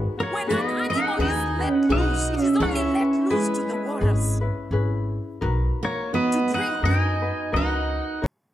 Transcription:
0.00 0.17 D#4 medium
0.00 0.16 F#4 loud
0.00 0.17 G#4 medium
0.00 0.18 B4 medium
0.17 0.47 A#3 medium
0.17 0.46 D#4 soft
0.17 0.46 F#4 soft
0.17 0.47 A#4 medium
0.23 0.49 C#5 medium
0.47 0.86 B3 medium
0.47 0.88 D#4 medium
0.47 0.88 F#4 medium
0.47 0.87 G#4 medium
0.47 0.86 B4 medium
0.51 0.89 D#5 medium
0.87 1.17 D#4 soft
0.87 1.17 D#4 medium
0.87 1.17 F#4 soft
0.87 1.18 B4 soft
0.87 1.17 D#5 medium
0.92 1.21 F#5 loud
1.17 1.64 D#2 medium
1.17 1.58 D#4 medium
1.17 1.69 D#4 medium
1.17 1.58 F#4 medium
1.17 1.58 G#4 medium
1.17 1.57 B4 medium
1.21 1.86 D#5 medium
1.21 1.75 G#5 loud
1.59 1.89 D#4 soft
1.59 1.89 F#4 soft
1.59 1.89 B4 medium
1.69 1.86 C#4 medium
1.75 1.92 F#5 loud
1.89 2.35 B1 medium
1.89 2.59 D#4 medium
1.89 2.39 D#4 medium
1.89 2.60 F#4 medium
1.89 2.59 G#4 medium
1.89 2.60 B4 medium
1.89 2.57 D#5 medium
1.89 2.45 F#5 medium
2.39 2.56 C#4 medium
2.45 2.63 E5 medium
2.59 2.86 C#2 loud
2.59 2.99 C#4 medium
2.59 3.26 C#4 medium
2.59 3.00 E4 medium
2.59 2.99 G#4 medium
2.59 2.99 B4 medium
2.59 3.27 C#5 medium
2.59 3.33 E5 loud
3.00 3.30 C#4 soft
3.00 3.31 E4 soft
3.00 3.30 B4 medium
3.30 4.37 G#3 medium
3.30 3.71 C#4 medium
3.30 3.71 E4 medium
3.30 3.70 G#4 medium
3.30 4.37 G#4 medium
3.30 4.37 B4 medium
3.30 3.70 B4 medium
3.72 4.00 C#4 soft
3.72 4.02 E4 soft
3.72 4.01 B4 medium
4.01 4.47 G#1 loud
4.01 4.41 C#4 medium
4.01 4.41 E4 medium
4.01 4.41 G#4 medium
4.01 4.40 B4 medium
4.41 4.71 C#4 medium
4.41 4.71 E4 medium
4.41 4.71 B4 medium
4.71 5.17 G#1 medium
4.71 5.41 C#4 medium
4.71 5.42 E4 loud
4.71 5.41 G#4 medium
4.71 5.42 B4 medium
5.41 5.68 B1 loud
5.41 5.82 D#4 medium
5.41 5.81 F#4 medium
5.41 5.81 A#4 medium
5.41 5.82 B4 loud
5.83 6.10 A#3 medium
5.83 6.11 D#4 soft
5.83 6.12 F#4 soft
5.83 6.11 A#4 medium
5.83 6.14 C#5 medium
6.13 6.50 B3 medium
6.13 6.52 D#4 medium
6.13 6.52 F#4 medium
6.13 6.50 B4 medium
6.13 6.51 B4 medium
6.13 6.51 D#5 medium
6.51 6.81 D#4 soft
6.51 6.82 D#4 medium
6.51 6.81 F#4 soft
6.51 6.82 B4 medium
6.51 6.82 D#5 medium
6.51 6.85 F#5 medium
6.81 7.28 F#2 medium
6.81 7.23 D#4 medium
6.81 7.21 F#4 medium
6.81 7.22 A#4 medium
6.81 7.21 B4 medium
6.81 7.50 D#5 medium
6.85 7.50 D#4 medium
6.85 7.57 G#5 loud
7.22 7.51 D#4 soft
7.22 7.52 F#4 medium
7.22 7.52 B4 medium
7.52 7.99 C#2 medium
7.52 8.22 D#4 medium
7.52 8.22 F#4 medium
7.52 8.21 A#4 medium
7.52 8.23 B4 medium
7.52 8.20 D#5 medium
7.56 8.21 D#4 medium
7.56 8.26 F#5 medium
8.22 8.26 D#4 medium
8.22 8.26 G4 medium
8.22 8.26 A#4 medium
8.22 8.26 C#5 medium

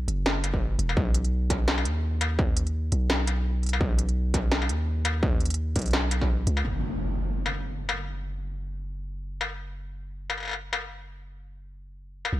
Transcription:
0.08 0.78 F#1 medium
0.08 closed hi-hat medium
0.26 snare loud
0.44 closed hi-hat medium
0.44 struck metal soft
0.54 kick medium
0.79 0.95 E1 medium
0.79 closed hi-hat medium
0.89 struck metal medium
0.97 1.87 B1 loud
0.97 kick loud
1.14 closed hi-hat medium
1.24 closed hi-hat soft
1.50 kick medium
1.50 snare soft
1.50 closed hi-hat medium
1.68 snare loud
1.78 struck metal soft
1.85 2.91 D#2 medium
1.85 closed hi-hat medium
2.21 closed hi-hat medium
2.21 struck metal medium
2.39 kick loud
2.57 closed hi-hat medium
2.67 closed hi-hat soft
2.92 3.80 B1 medium
2.92 closed hi-hat medium
3.10 snare loud
3.27 closed hi-hat medium
3.27 struck metal soft
3.63 closed hi-hat soft
3.66 closed hi-hat soft
3.69 closed hi-hat soft
3.73 struck metal medium
3.81 4.71 B1 loud
3.81 kick loud
3.99 closed hi-hat medium
4.09 closed hi-hat soft
4.34 kick medium
4.34 snare soft
4.34 closed hi-hat medium
4.52 snare loud
4.62 struck metal medium
4.69 5.75 D#2 medium
4.69 closed hi-hat medium
5.05 closed hi-hat medium
5.05 struck metal medium
5.23 kick loud
5.40 closed hi-hat soft
5.45 closed hi-hat soft
5.50 closed hi-hat medium
5.54 closed hi-hat medium
5.76 6.46 B1 medium
5.76 kick medium
5.76 closed hi-hat medium
5.79 closed hi-hat medium
5.82 closed hi-hat soft
5.86 closed hi-hat soft
5.88 closed hi-hat soft
5.91 snare loud
5.91 closed hi-hat soft
6.11 closed hi-hat medium
6.11 struck metal soft
6.21 kick medium
6.21 snare soft
6.47 6.64 C#2 medium
6.47 closed hi-hat medium
6.57 struck metal medium
6.65 12.31 F#1 medium
6.65 impact medium
7.46 struck metal medium
7.89 struck metal medium
9.41 struck metal medium
10.30 struck metal soft
10.38 struck metal soft
10.40 struck metal soft
10.43 struck metal soft
10.45 struck metal soft
10.48 struck metal soft
10.49 struck metal soft
10.51 struck metal soft
10.53 struck metal soft
10.73 struck metal medium
12.25 struck metal soft
12.33 12.39 B1 medium

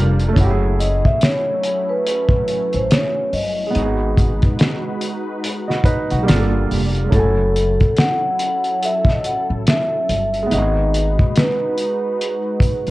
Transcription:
0.00 0.34 F1 medium
0.00 0.34 G3 medium
0.00 0.35 G3 medium
0.00 0.35 A#3 medium
0.00 0.35 D4 medium
0.00 0.36 D4 medium
0.00 0.35 F4 medium
0.00 0.37 F4 medium
0.00 0.38 A4 medium
0.20 closed hi-hat soft
0.29 3.66 A3 medium
0.33 3.71 F#3 medium
0.33 3.71 A3 medium
0.33 3.68 C#4 medium
0.33 3.71 C#4 medium
0.33 3.70 E4 medium
0.33 3.71 E4 medium
0.33 kick loud
0.37 1.01 F#1 loud
0.37 3.72 F#4 medium
0.37 closed hi-hat medium
0.44 0.48 G4 medium
0.51 3.77 G#4 medium
0.79 1.05 D#5 medium
0.79 closed hi-hat medium
1.05 1.12 E5 loud
1.05 kick medium
1.21 1.91 C#5 loud
1.21 snare loud
1.21 closed hi-hat medium
1.64 closed hi-hat medium
1.89 2.76 B4 medium
2.07 closed hi-hat medium
2.29 kick medium
2.48 closed hi-hat medium
2.73 2.89 A1 medium
2.73 2.91 C5 medium
2.73 closed hi-hat soft
2.91 3.34 C#5 medium
2.91 snare loud
2.91 closed hi-hat medium
3.33 3.72 G1 medium
3.33 4.13 D#5 medium
3.33 open hi-hat medium
3.67 6.20 G#3 medium
3.67 6.22 B3 medium
3.74 4.39 G#1 medium
3.74 6.25 G#3 medium
3.74 5.40 D#4 medium
3.74 6.25 D#4 medium
3.74 6.25 F#4 medium
3.74 5.42 F#4 medium
3.74 6.25 B4 medium
3.74 closed hi-hat medium
3.82 5.44 G#4 medium
4.17 kick loud
4.17 closed hi-hat medium
4.42 kick medium
4.42 closed hi-hat soft
4.59 snare loud
4.59 closed hi-hat medium
5.01 closed hi-hat medium
5.44 closed hi-hat medium
5.68 5.85 F#4 medium
5.68 5.84 D#5 medium
5.68 snare soft
5.84 6.10 D#4 medium
5.84 6.09 B4 medium
5.84 kick loud
5.84 closed hi-hat medium
6.10 6.27 B1 medium
6.10 6.51 F#4 medium
6.10 closed hi-hat soft
6.23 7.10 G3 medium
6.23 7.10 A#3 medium
6.23 7.11 D4 medium
6.27 6.68 G1 medium
6.27 7.11 G3 medium
6.27 7.11 A#3 medium
6.27 7.11 D4 medium
6.27 7.11 F4 medium
6.27 7.12 F4 medium
6.27 6.37 G#4 medium
6.27 snare loud
6.27 closed hi-hat loud
6.37 7.17 A4 medium
6.71 7.10 F1 medium
6.71 open hi-hat medium
6.95 closed hi-hat soft
7.04 7.16 G#3 medium
7.08 10.45 A3 medium
7.08 10.44 C#4 medium
7.08 10.46 E4 medium
7.08 10.47 A4 medium
7.12 7.76 F#1 loud
7.12 10.47 F#3 medium
7.12 10.47 C#4 medium
7.12 10.48 F#4 medium
7.12 8.00 A4 loud
7.12 kick loud
7.12 closed hi-hat medium
7.19 10.50 G#5 medium
7.56 closed hi-hat medium
7.80 kick medium
7.80 closed hi-hat soft
7.97 8.84 F#5 loud
7.97 snare loud
7.97 closed hi-hat medium
8.39 closed hi-hat medium
8.64 closed hi-hat soft
8.83 9.09 E5 loud
8.83 closed hi-hat medium
9.05 kick loud
9.05 snare soft
9.10 9.25 D#5 medium
9.24 9.44 F#5 medium
9.24 closed hi-hat medium
9.50 9.65 A1 medium
9.67 10.54 E5 loud
9.67 snare loud
9.67 closed hi-hat medium
10.09 10.49 G1 medium
10.09 closed hi-hat medium
10.34 closed hi-hat soft
10.43 12.90 G#3 medium
10.43 12.90 B3 medium
10.50 11.15 G#1 loud
10.50 12.90 G#3 medium
10.50 12.90 D#4 medium
10.50 12.90 F#4 medium
10.50 12.90 B4 medium
10.50 11.38 D#5 loud
10.50 closed hi-hat medium
10.54 12.90 F#4 medium
10.54 12.90 G#4 medium
10.94 closed hi-hat medium
11.19 kick medium
11.36 12.90 B4 medium
11.36 snare loud
11.36 closed hi-hat medium
11.78 closed hi-hat medium
12.21 closed hi-hat medium
12.60 kick medium
12.60 closed hi-hat medium
12.87 closed hi-hat soft

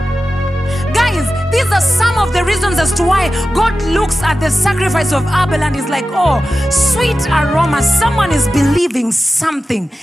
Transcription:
0.00 2.12 F#1 medium
0.00 2.11 C#3 medium
0.00 2.11 F#3 medium
0.00 2.11 A#3 medium
0.00 2.11 F#4 medium
0.00 0.88 C#5 loud
0.87 1.12 D#5 loud
1.12 1.83 E5 loud
1.82 1.91 C#5 medium
1.89 2.42 B4 loud
2.15 4.17 E1 medium
2.15 4.18 E3 medium
2.15 6.21 G#3 medium
2.15 4.18 B3 medium
2.15 4.18 G#4 medium
2.40 2.91 F#4 loud
2.92 3.16 G#4 loud
3.17 3.70 A#4 loud
3.69 3.94 G#4 loud
3.94 4.06 E4 medium
4.20 5.74 G#1 medium
4.20 6.23 D#3 medium
4.20 6.23 C4 medium
4.20 5.44 F#4 loud
4.20 6.23 F#4 medium
5.48 5.72 G#4 medium
5.74 6.22 A#4 medium
6.25 6.45 C#2 loud
6.25 8.28 F3 medium
6.25 8.78 G#3 medium
6.25 8.29 C#4 medium
6.25 8.78 G#4 loud
6.25 6.94 C#5 loud
6.51 6.70 C#2 medium
6.76 6.96 C#2 medium
6.94 7.24 B4 loud
7.02 7.22 C#2 medium
7.28 7.47 C#2 loud
7.28 7.55 D#5 loud
7.53 7.73 C#2 loud
7.53 8.06 F5 loud
7.79 7.99 C#2 loud
8.05 8.24 C#2 medium
8.05 8.30 C#5 loud
8.30 8.50 G#1 loud
8.30 8.78 D#3 medium
8.30 8.78 B3 medium
8.30 8.54 B4 loud
8.56 8.76 G#1 medium
8.56 8.78 A#4 loud

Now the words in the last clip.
Guys, these are some of the reasons as to why God looks at the sacrifice of Abel and is like, oh, sweet aroma. Someone is believing something.